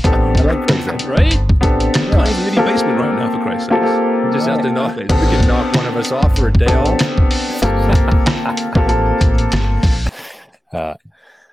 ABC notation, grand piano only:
X:1
M:4/4
L:1/16
Q:"Swing 16ths" 1/4=95
K:Aphr
V:1 name="Grand piano"
[=B,CDGA]8 z2 [B,CDGA]6 | [B,CFGA]6 z [B,CFGA] [B,CFGA]6 z2 | [=B,CDGA]8 z2 [B,CDGA]6 | [B,CFGA]6 z [B,CFGA] [B,CFGA]6 z2 |]